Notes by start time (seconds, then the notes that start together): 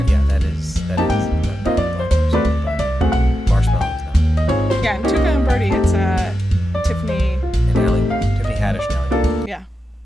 Already playing: C#5
0.07 C#2, kick, hi-hat pedal, ride
0.30 ride
0.41 D#2, kick, ride
0.75 F2, kick, hi-hat pedal, ride
0.97 A#3 C4 D#4 G4 A5, ride
1.09 G#2 G5, kick, ride
1.20 F2
1.31 D#2
1.43 G2, kick, hi-hat pedal, ride
1.65 A#3 C4 D#4 F4 D#5, muted upright bass stroke, ride
1.77 F2 D5, kick, ride
1.99 C5
2.11 D#2 C5, kick, hi-hat pedal, ride
2.33 A3 C4 F#4 B4 D5, ride
2.45 D2, kick, ride
2.67 E5
2.79 C2 D5, kick, hi-hat pedal, ride
3.01 A3 C4 F#4 G#4 F#5, kick, ride
3.12 B1 F#5, kick, ride
3.34 muted upright bass stroke
3.46 A1, kick, hi-hat pedal, ride
3.67 G#5
3.81 C#2 G5, kick, ride
4.14 D#2, kick, hi-hat pedal, ride
4.37 D#5, ride
4.48 G#1 C4 D#4 F4 G#4 C#5, kick, ride
4.70 C5, snare, ride
4.82 C#2, hi-hat pedal
5.03 A#3 C#4 D#4 G4, ride
5.15 C2 D#5, kick, ride
5.49 G2 G5, kick, hi-hat pedal, ride
5.70 A3 C4 D#4 G4 A5, muted upright bass stroke, ride
5.83 F2, kick, ride
6.17 G2, kick, hi-hat pedal, ride
6.39 ride
6.51 F2, kick, ride
6.75 D5
6.85 E2, kick, hi-hat pedal, ride
7.07 C5, ride
7.19 C2, kick, ride
7.43 F4
7.53 A#1, kick, hi-hat pedal, ride
7.75 A3 C4 D#4 G4, ride
7.87 A1, kick, ride
8.09 F5, muted upright bass stroke
8.21 G1, kick, hi-hat pedal, ride
8.44 D#5, ride
8.55 G#1, kick, ride
8.77 D5, muted upright bass stroke
8.90 C2, kick, hi-hat pedal, ride
9.10 A#3 D4 F4 A4, ride
9.23 D2, kick, ride